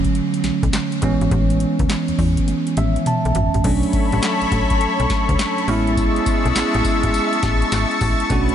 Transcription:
Already playing: tine electric piano D3 F#3 A3 C#4
0.05 kick, closed hi-hat
0.15 closed hi-hat
0.34 closed hi-hat
0.44 fm bass B1, snare, closed hi-hat
0.63 fm bass B1, kick, closed hi-hat
0.73 snare, clap, closed hi-hat
0.92 closed hi-hat
1.02 fm bass A1, tine electric piano E3 G#3 B3 C#4, kick, closed hi-hat
1.21 fm bass G#1, closed hi-hat
1.31 fm bass A1, kick, closed hi-hat
1.50 closed hi-hat
1.60 closed hi-hat
1.79 fm bass C#2, kick, closed hi-hat
1.90 snare, clap, closed hi-hat
2.08 fm bass E2, closed hi-hat
2.18 fm bass E2, kick, open hi-hat
2.37 kick, closed hi-hat
2.48 closed hi-hat, high tom
2.67 closed hi-hat
2.77 fm bass A1, tine electric piano E5, closed hi-hat, mid tom
2.96 closed hi-hat, mid tom
3.06 tine electric piano A5, closed hi-hat, mid tom
3.25 fm bass B1, closed hi-hat
3.35 fm bass G#1, closed hi-hat, floor tom
3.54 fm bass A1, closed hi-hat, floor tom
3.64 fm bass B1, tine electric piano F#3 A3 C#4 D4, analog synth pad A4 C#5 B5 C#6, kick, closed hi-hat, crash
3.83 closed hi-hat
3.93 kick, closed hi-hat
4.12 fm bass A1, closed hi-hat
4.23 snare, clap, closed hi-hat
4.41 fm bass A1, closed hi-hat
4.51 fm bass A1, kick, closed hi-hat
4.70 kick, closed hi-hat
4.81 closed hi-hat
5.00 fm bass B1, closed hi-hat
5.10 kick, snare, closed hi-hat
5.29 fm bass D2, kick, closed hi-hat
5.39 snare, clap, closed hi-hat
5.58 closed hi-hat
5.68 fm bass A1, tine electric piano G#3 B3 C#4 E4, analog synth pad G#3 E5 A5, open hi-hat
5.87 closed hi-hat
5.97 kick, closed hi-hat, tambourine
6.16 closed hi-hat
6.26 kick, closed hi-hat, tambourine
6.45 fm bass B1, closed hi-hat
6.55 snare, clap, closed hi-hat, tambourine
6.74 fm bass A1, closed hi-hat
6.85 kick, closed hi-hat, tambourine
7.03 fm bass G#1, kick, closed hi-hat
7.14 closed hi-hat, tambourine
7.33 closed hi-hat
7.43 fm bass A1, kick, snare, closed hi-hat
7.62 closed hi-hat
7.72 fm bass G#1, snare, clap, closed hi-hat, tambourine
7.91 closed hi-hat
8.01 fm bass A1, kick, open hi-hat, tambourine
8.20 closed hi-hat
8.30 fm bass B1, tine electric piano A3 C#4 D4 F#4, analog synth pad B4 C#5, kick, closed hi-hat, tambourine
8.49 closed hi-hat

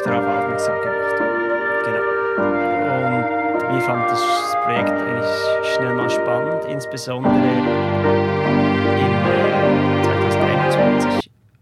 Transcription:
Already playing: clarinet G4
0.05 felt piano G2, oboe A#4, flute section F5
0.45 flute section D#5
0.82 flute section D5
1.20 felt piano F4 A#4 D5, clarinet F4
1.60 clarinet G4
1.98 clarinet G4
2.37 felt piano G2, clarinet F4, flute section F5
2.77 clarinet D4
3.16 clarinet D#4
3.54 felt piano F4 A#4 D#5, clarinet F4, oboe A#4, flute section F5
3.94 oboe G4
4.36 oboe G#4
4.75 felt piano G2, clarinet G4, oboe A#4, flute section D#5
6.01 felt piano F4 A#4 D#5
7.24 felt piano G1 G2 G4, double bass section G1, cello section G2, violin section D4 F4 G4
7.65 felt piano F4 A#4 D5
8.04 felt piano F4 A#4 D5, violin section G4
8.44 felt piano G1 G2, viola section G4
8.84 felt piano F4 A#4 D5
9.23 felt piano F4 A#4 C5 D5, violin section G#4
9.44 violin section C5, felt piano D#5
9.61 felt piano G1 G2 D5, violin section A#4
10.03 felt piano F4 A#4 D5
10.40 felt piano F4 A#4 D5 D#5, violin section C5
10.60 violin section G#4, felt piano C5
10.78 felt piano G1 G2 D5, violin section A#4, viola section A#4

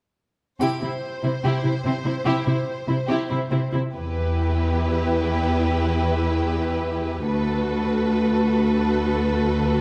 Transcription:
0.60 cello section C3, viola section E4, violin section G4 C5, triangle
0.82 cello section C3, violin section E4, viola section E4
1.23 cello section C3, viola section E4, violin section E4
1.44 cello section C3, viola section E4, violin section G4
1.64 cello section C3, violin section E4, viola section E4
1.85 cello section C3, violin section C4, viola section E4
2.05 cello section C3, violin section E4, viola section E4
2.25 cello section C3, viola section E4, violin section G4
2.45 cello section C3, violin section E4, viola section E4
2.87 cello section C3, violin section E4, viola section E4
3.08 cello section C3, viola section E4, violin section G4
3.30 cello section C3, violin section E4, viola section E4
3.51 cello section C3, violin section C4, viola section E4
3.73 cello section C3, viola section E4, violin section E4
3.94 cello section E2, viola section E4, violin section G4 B4
7.26 cello section D2, viola section F#4, violin section A4 B4

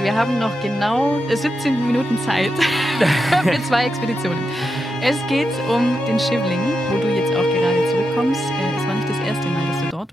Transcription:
Already playing: cello C#3, viola F4, violin C5 G#5
0.93 cello C#3, viola D#4, violin A#4 A#5
1.41 violin G#4
1.86 violin F#4
3.69 violin F4
4.17 violin F#4
4.62 cello C3, viola D#4, violin G#4 G#5
5.31 violin A#4
5.54 violin C5
6.00 violin C#5
6.46 violin C5
6.92 violin A#4
8.31 cello C#3, violin G#4 G#5
8.77 violin F#4
9.23 viola C#4, violin F4

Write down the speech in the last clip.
Wir haben noch genau 17 Minuten Zeit für zwei Expeditionen. Es geht um den Schiffling, wo du jetzt auch gerade zurückkommst. Äh, es war nicht das erste Mal, dass du dort